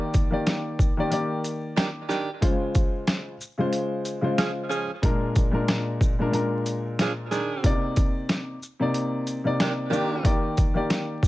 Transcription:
0.00 0.27 D#3 loud
0.00 0.28 A#3 medium
0.00 0.28 G4 medium
0.00 0.29 D5 loud
0.14 kick loud
0.14 closed hi-hat medium
0.14 shaker medium
0.30 0.91 D#3 medium
0.30 0.91 A#3 medium
0.30 0.92 G4 medium
0.30 0.92 D5 loud
0.46 snare loud
0.46 closed hi-hat medium
0.79 kick loud
0.79 shaker medium
0.97 1.09 D#3 medium
0.97 1.10 A#3 medium
0.97 1.11 G4 medium
0.97 1.12 D5 loud
1.10 2.17 D#3 loud
1.10 2.18 A#3 medium
1.10 2.18 G4 medium
1.10 2.19 D5 loud
1.10 closed hi-hat medium
1.44 closed hi-hat medium
1.44 shaker medium
1.76 1.88 D#3 loud
1.76 1.88 D4 medium
1.76 1.88 G4 loud
1.76 snare loud
1.76 closed hi-hat medium
2.09 2.30 D#3 medium
2.09 2.30 D4 loud
2.09 2.30 G4 loud
2.09 snare soft
2.09 shaker medium
2.41 3.33 C#3 medium
2.41 3.33 G#3 medium
2.41 3.34 F4 medium
2.41 3.34 C5 loud
2.41 kick loud
2.41 closed hi-hat medium
2.75 kick loud
2.75 closed hi-hat medium
2.75 shaker medium
3.07 snare loud
3.07 closed hi-hat medium
3.41 shaker medium
3.58 4.17 C#3 medium
3.58 4.18 G#3 medium
3.58 4.18 F4 medium
3.58 4.19 C5 loud
3.73 closed hi-hat medium
4.05 closed hi-hat medium
4.05 shaker medium
4.21 4.82 C#3 medium
4.21 4.82 G#3 medium
4.21 4.83 F4 medium
4.21 4.83 C5 loud
4.37 4.50 F3 loud
4.37 4.50 C#4 loud
4.37 4.50 G#4 loud
4.37 snare loud
4.37 closed hi-hat medium
4.69 4.90 F3 loud
4.69 4.90 C#4 loud
4.69 4.90 G#4 loud
4.69 shaker soft
5.02 5.49 A#2 medium
5.02 5.50 G#3 medium
5.02 5.50 D4 medium
5.02 5.51 A#4 loud
5.02 kick loud
5.02 closed hi-hat medium
5.36 kick loud
5.36 closed hi-hat medium
5.36 shaker medium
5.51 6.12 A#2 loud
5.51 6.13 G#3 medium
5.51 6.13 D4 medium
5.51 6.13 A#4 loud
5.68 snare loud
5.68 closed hi-hat medium
6.01 kick loud
6.01 shaker medium
6.19 6.30 A#2 medium
6.19 6.31 G#3 medium
6.19 6.32 D4 medium
6.19 6.33 A#4 loud
6.31 7.38 A#2 medium
6.31 7.39 G#3 medium
6.31 7.39 D4 medium
6.31 7.40 A#4 loud
6.31 closed hi-hat medium
6.66 closed hi-hat medium
6.66 shaker medium
6.99 7.12 F3 loud
6.99 7.12 D4 medium
6.99 7.12 G#4 loud
6.99 snare loud
6.99 closed hi-hat medium
7.31 7.75 D#3 loud
7.31 7.75 D4 loud
7.31 7.75 G#4 loud
7.31 snare soft
7.31 shaker medium
7.63 8.55 C3 medium
7.63 8.55 A#3 medium
7.63 8.56 D#4 medium
7.63 8.56 D5 loud
7.63 kick loud
7.63 closed hi-hat medium
7.96 kick loud
7.96 closed hi-hat medium
7.96 shaker medium
8.29 snare loud
8.29 closed hi-hat medium
8.63 shaker medium
8.80 9.39 C3 loud
8.80 9.40 A#3 medium
8.80 9.40 D#4 medium
8.80 9.41 D5 loud
8.94 closed hi-hat medium
9.27 closed hi-hat medium
9.27 shaker medium
9.44 9.91 C3 medium
9.44 9.89 A#3 medium
9.44 9.92 D#4 medium
9.44 9.91 D5 loud
9.60 9.72 D#3 loud
9.60 9.72 D4 loud
9.60 9.72 G4 loud
9.60 snare loud
9.60 closed hi-hat medium
9.90 10.13 D#3 loud
9.90 10.35 D#3 loud
9.90 10.13 A#3 medium
9.90 10.35 D4 loud
9.90 10.35 G4 loud
9.90 10.14 G4 medium
9.90 10.14 D5 loud
9.90 shaker soft
10.23 10.71 D#3 loud
10.23 10.71 A#3 medium
10.23 10.72 G4 medium
10.23 10.72 D5 loud
10.23 kick loud
10.23 closed hi-hat medium
10.57 kick loud
10.57 closed hi-hat medium
10.57 shaker medium
10.74 11.27 D#3 medium
10.74 11.27 A#3 medium
10.74 11.27 G4 medium
10.74 11.27 D5 loud
10.90 snare loud
10.90 closed hi-hat medium
11.23 kick loud
11.23 shaker medium

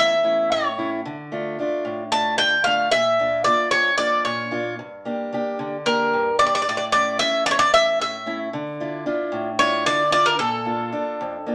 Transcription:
0.00 0.49 E2 medium
0.00 0.13 A3 soft
0.00 0.13 C#4 soft
0.00 0.14 E4 medium
0.00 0.51 E5 loud
0.23 0.67 A3 soft
0.23 0.67 C#4 soft
0.23 0.67 E4 medium
0.52 1.03 A2 medium
0.52 0.89 C#5 medium
0.78 1.00 A3 soft
0.78 1.00 C#4 soft
0.78 1.00 E4 medium
1.05 1.57 D3 medium
1.32 1.57 A3 soft
1.32 1.58 D4 soft
1.32 1.59 F4 medium
1.59 2.01 A3 soft
1.59 2.02 D4 soft
1.59 2.02 F4 soft
1.85 2.37 A2 medium
2.12 2.55 A3 medium
2.12 2.55 D4 soft
2.12 2.55 F4 soft
2.12 2.38 A5 medium
2.38 2.91 D3 medium
2.38 2.63 G5 loud
2.64 2.87 A3 medium
2.64 2.87 D4 soft
2.64 2.88 F4 medium
2.64 2.91 F5 medium
2.91 3.44 A#2 medium
2.91 3.44 E5 medium
3.19 3.44 A#3 medium
3.19 3.45 D4 soft
3.19 3.46 F4 medium
3.44 3.88 A#3 medium
3.44 3.88 D4 soft
3.44 3.89 F4 medium
3.44 3.71 D5 medium
3.71 4.24 F2 medium
3.71 3.97 C#5 medium
3.98 4.41 A#3 soft
3.98 4.41 D4 soft
3.98 4.42 F4 soft
3.98 4.23 D5 medium
4.25 4.77 A#2 medium
4.25 4.75 C#5 medium
4.51 4.73 A#3 medium
4.51 4.73 D4 soft
4.51 4.73 F4 medium
4.79 5.31 G2 medium
5.05 5.31 A#3 soft
5.05 5.32 D4 soft
5.05 5.33 G4 soft
5.33 5.75 A#3 medium
5.33 5.76 D4 soft
5.33 5.76 G4 medium
5.59 6.11 D3 medium
5.86 6.28 A#3 medium
5.86 6.29 D4 soft
5.86 6.29 G4 medium
5.86 6.36 A#4 medium
6.13 6.65 G2 medium
6.39 6.61 A#3 medium
6.39 6.62 D4 soft
6.39 6.62 G4 soft
6.39 6.45 D5 medium
6.46 6.54 D5 medium
6.55 6.61 D5 medium
6.62 6.68 D5 medium
6.68 7.19 A2 medium
6.68 6.76 D5 medium
6.77 6.84 D5 medium
6.92 7.19 A3 soft
6.92 7.19 C#4 soft
6.92 7.20 E4 soft
6.92 7.19 D5 medium
7.19 7.63 A3 medium
7.19 7.63 C#4 soft
7.19 7.63 E4 medium
7.19 7.44 E5 loud
7.46 7.98 E2 medium
7.46 7.51 D5 loud
7.51 7.59 C#5 medium
7.59 7.73 D5 loud
7.73 8.16 A3 medium
7.73 8.16 C#4 soft
7.73 8.16 E4 medium
7.73 7.98 E5 loud
8.00 8.51 A2 medium
8.00 8.38 E5 medium
8.26 8.47 A3 medium
8.26 8.48 C#4 soft
8.26 8.48 E4 medium
8.53 9.05 D3 medium
8.80 9.05 D4 soft
8.80 9.06 E4 soft
8.80 9.06 F4 medium
9.06 9.49 D4 soft
9.06 9.49 E4 soft
9.06 9.49 F4 medium
9.32 9.84 A2 medium
9.59 10.02 D4 soft
9.59 10.02 E4 soft
9.59 10.02 F4 medium
9.59 9.84 C#5 loud
9.86 10.37 D3 medium
9.86 10.11 D5 loud
10.11 10.33 D4 medium
10.11 10.33 E4 soft
10.11 10.34 F4 medium
10.11 10.25 D5 loud
10.26 10.39 A#4 medium
10.39 10.91 A#2 medium
10.39 11.55 A4 medium
10.65 10.91 A#3 soft
10.65 10.91 D4 soft
10.65 10.92 F4 soft
10.92 11.35 A#3 soft
10.92 11.35 D4 soft
10.92 11.35 F4 medium
11.21 11.55 F2 medium
11.46 11.55 A#3 medium
11.46 11.55 D4 soft
11.46 11.55 F4 soft

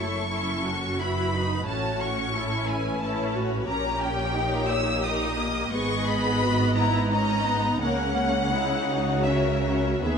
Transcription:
0.00 1.63 F#1 medium
0.00 1.62 F#2 medium
0.00 0.31 A3 soft
0.00 0.29 E4 medium
0.00 0.30 A4 soft
0.00 0.30 C#5 soft
0.00 0.98 C#6 medium
0.31 0.99 C#4 soft
0.31 0.65 E4 medium
0.31 0.99 A4 soft
0.65 1.65 F#4 medium
1.00 1.34 E4 medium
1.00 1.67 B4 soft
1.00 1.66 B5 medium
1.33 1.67 D#4 medium
1.66 3.64 A1 medium
1.66 3.64 A2 medium
1.66 2.98 C#4 medium
1.66 2.34 F#4 medium
1.66 2.33 F#4 medium
1.66 2.33 C#5 medium
1.66 1.99 A5 medium
2.00 2.68 C#6 medium
2.34 3.01 E4 medium
2.34 2.69 A4 medium
2.34 4.69 C#5 medium
2.67 3.65 B4 medium
2.67 3.01 G#5 medium
3.01 3.67 C#4 medium
3.01 3.34 E4 medium
3.01 3.34 A5 medium
3.35 3.68 F#4 medium
3.67 5.72 A#1 medium
3.67 5.72 A#2 medium
3.67 4.35 C#4 medium
3.67 5.72 G4 medium
3.67 4.34 A#4 medium
3.67 3.99 A#5 medium
4.01 4.69 G5 medium
4.35 5.02 D#4 medium
4.35 4.68 A#4 medium
4.69 5.03 C#5 medium
4.69 5.03 E6 medium
5.04 5.37 D#4 medium
5.04 5.72 A#4 medium
5.04 7.10 D#5 medium
5.04 5.72 D#6 medium
5.38 5.72 A#3 medium
5.71 7.77 G#1 medium
5.71 7.77 G#2 medium
5.71 7.10 B3 medium
5.71 6.41 G#4 medium
5.71 7.77 B4 medium
5.71 6.06 C#6 medium
6.07 6.76 B5 medium
6.41 6.75 F#4 medium
6.75 7.10 E4 medium
6.75 7.09 A#5 medium
7.10 7.46 C#4 medium
7.10 7.81 D#4 medium
7.10 7.80 D#5 medium
7.10 7.80 A#5 medium
7.46 7.81 B3 medium
7.81 10.00 C#2 medium
7.81 10.00 C#3 medium
7.81 8.51 A#3 medium
7.81 8.53 C#4 medium
7.81 8.16 A#4 medium
7.81 8.18 C#5 medium
7.81 9.22 F#5 loud
8.19 10.01 C#5 medium
8.52 9.25 D#4 medium
8.52 8.88 E4 medium
8.89 10.02 F#4 medium
9.24 9.62 C#4 medium
9.24 10.04 A#4 medium
9.24 10.01 E5 medium
9.63 10.03 C#4 medium
10.02 10.17 D#2 medium
10.02 10.17 D#3 medium
10.02 10.17 B3 medium
10.02 10.17 G#4 medium
10.02 10.17 B4 soft
10.02 10.17 E5 medium

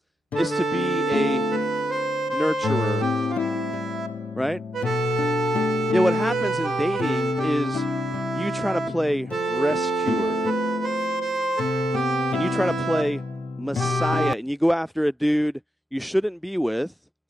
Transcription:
0.32 2.64 D3 soft
0.32 0.41 A4 medium
0.38 0.46 B4 soft
0.50 1.56 A4 medium
0.71 1.11 C4 soft
1.11 1.51 A3 soft
1.11 3.01 C4 soft
1.11 2.72 F4 soft
1.51 3.36 A3 soft
1.51 1.91 B4 medium
1.90 2.28 C5 medium
2.30 2.67 C5 medium
2.63 4.82 A2 medium
2.63 3.02 A4 medium
3.01 3.35 C4 soft
3.01 3.32 G4 medium
3.30 3.37 F4 soft
3.36 3.73 G3 soft
3.36 4.89 C4 soft
3.36 4.89 E4 soft
3.36 4.06 E4 medium
3.73 5.54 G3 soft
4.75 4.82 B4 medium
4.82 6.99 B2 medium
4.82 5.92 A4 medium
5.18 5.55 D4 soft
5.55 5.88 A3 soft
5.55 7.37 D4 soft
5.55 7.75 G4 soft
5.90 7.08 A3 soft
5.90 6.30 A4 medium
6.29 6.66 B4 medium
6.64 6.95 G4 medium
6.93 7.00 B4 medium
6.99 9.31 C3 medium
6.99 7.39 A4 medium
7.37 7.73 D4 soft
7.37 7.77 G4 medium
7.74 8.12 G3 soft
7.74 9.38 D4 soft
7.74 10.07 E4 soft
7.74 8.88 E4 soft
8.14 9.39 G3 soft
9.30 11.59 F3 soft
9.30 10.50 A4 medium
9.70 10.07 C4 soft
10.07 10.44 A3 soft
10.07 11.94 C4 soft
10.07 12.33 E4 soft
10.45 11.65 A3 soft
10.45 10.86 B4 medium
10.84 11.19 C5 medium
11.21 11.59 C5 medium
11.57 13.75 C3 medium
11.57 11.96 A4 medium
11.94 12.32 B3 soft
11.94 12.32 G4 medium
12.32 12.67 G3 soft
12.32 14.12 B3 soft
12.32 13.01 E4 medium
12.32 13.84 E4 soft
12.68 14.33 G3 soft
13.76 14.33 B2 medium
13.76 14.33 G4 medium
14.12 14.33 D4 soft

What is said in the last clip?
is to be a nurturer, right? Yeah, what happens in dating is you try to play rescuer and you try to play Messiah and you go after a dude you shouldn't be with